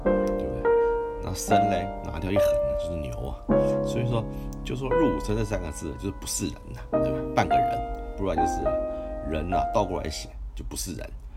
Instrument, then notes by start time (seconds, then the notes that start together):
grand piano
0.05 G2 G3 A#3 F4 C5
0.65 A#4
1.48 G3 D4 F5
2.36 D5
3.49 C#3 G#3 B3 C#4 D#4 F4 C#5
4.91 B4
6.92 C3 A#3 D#4 D#5
7.51 F5
8.36 C4 D#4 F4 G5
8.66 D#5
9.52 F5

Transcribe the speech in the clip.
对不对？那生嘞，拿掉一横呢，就是牛啊。所以说，就说入伍生这三个字就是不是人呐、对不对？半个人，不然就是人呐、倒过来写就不是人。